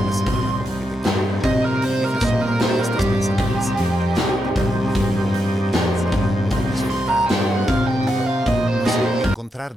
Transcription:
Already playing: fingered electric bass G2, tonewheel organ C4 D#4 G4, lead electric guitar C6
0.25 fingered electric bass C2, tonewheel organ G3 C4 D#4, kick, open hi-hat
0.66 open hi-hat
1.04 fingered electric bass G2, snare, open hi-hat
1.44 fingered electric bass C3, lead electric guitar D#5, kick, open hi-hat
1.65 lead electric guitar A#4
1.82 lead electric guitar C5, open hi-hat
2.04 lead electric guitar A#4
2.21 fingered electric bass A#2, lead electric guitar D#5, kick, open hi-hat
2.41 lead electric guitar A#4
2.60 lead electric guitar C5, snare, open hi-hat
2.80 lead electric guitar A#4
2.98 fingered electric bass G2, lead electric guitar G4, kick, open hi-hat
3.36 fingered electric bass C2, tonewheel organ C4 D#4 G4, kick, open hi-hat
3.77 fingered electric bass F2, open hi-hat
4.16 fingered electric bass C2, snare, open hi-hat
4.56 fingered electric bass C2, kick, open hi-hat
4.95 fingered electric bass G2, kick, open hi-hat
5.34 open hi-hat
5.73 fingered electric bass F2, snare, open hi-hat
6.12 fingered electric bass G2, kick, open hi-hat
6.50 fingered electric bass C2, tonewheel organ C4 D#4 G4 C5, kick, open hi-hat
6.71 snare
6.90 lead electric guitar C6, open hi-hat
7.09 lead electric guitar A#5
7.26 lead electric guitar G5, open hi-hat
7.30 fingered electric bass G2, snare
7.49 lead electric guitar F#5
7.68 fingered electric bass C3, lead electric guitar F5, kick, open hi-hat
7.87 lead electric guitar G5
8.07 lead electric guitar F#5, open hi-hat
8.27 lead electric guitar F5
8.46 fingered electric bass A#2, lead electric guitar D#5, kick, open hi-hat
8.68 lead electric guitar C5
8.85 lead electric guitar D#5, snare, open hi-hat
9.04 lead electric guitar C5
9.24 fingered electric bass G2, lead electric guitar A#4, kick, open hi-hat

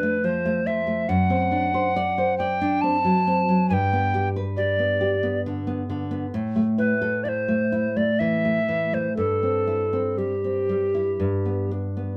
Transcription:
Already playing: nylon-string guitar F2 D4, recorder B4
0.03 nylon-string guitar A3
0.24 nylon-string guitar F3, recorder C5
0.45 nylon-string guitar A3
0.67 nylon-string guitar F3, recorder E5
0.87 nylon-string guitar A3
1.09 nylon-string guitar F#2, recorder F#5
1.30 nylon-string guitar C4
1.52 nylon-string guitar D4
1.74 nylon-string guitar C5
1.96 nylon-string guitar D5
2.18 nylon-string guitar C5
2.38 nylon-string guitar D5, recorder G5
2.61 nylon-string guitar D4
2.81 nylon-string guitar C4, recorder A5
3.05 nylon-string guitar F#3
3.27 nylon-string guitar C4
3.49 nylon-string guitar F#3
3.69 nylon-string guitar G2, recorder G#5
3.73 recorder G5
3.93 nylon-string guitar B3
4.14 nylon-string guitar G4
4.36 nylon-string guitar B4
4.57 nylon-string guitar G4, recorder D5
4.79 nylon-string guitar B3
5.01 nylon-string guitar G4
5.23 nylon-string guitar B3
5.46 nylon-string guitar D3
5.67 nylon-string guitar B3
5.90 nylon-string guitar D3
6.11 nylon-string guitar B3
6.34 nylon-string guitar A2
6.56 nylon-string guitar A3
6.78 nylon-string guitar E4, recorder B4
7.01 nylon-string guitar A4
7.24 nylon-string guitar E4, recorder D5
7.29 recorder C5
7.48 nylon-string guitar A3
7.72 nylon-string guitar E4
7.96 nylon-string guitar A3, recorder D5
8.19 nylon-string guitar E3, recorder E5
8.45 nylon-string guitar A3
8.68 nylon-string guitar E3
8.93 nylon-string guitar A3, recorder C5
9.17 nylon-string guitar G2, recorder A4
9.43 nylon-string guitar C4
9.67 nylon-string guitar E4
9.93 nylon-string guitar C4
10.18 nylon-string guitar G3, recorder G4
10.44 nylon-string guitar C4
10.69 nylon-string guitar G3
10.95 nylon-string guitar E4
11.20 nylon-string guitar G2
11.45 nylon-string guitar B3
11.71 nylon-string guitar D4
11.97 nylon-string guitar B3

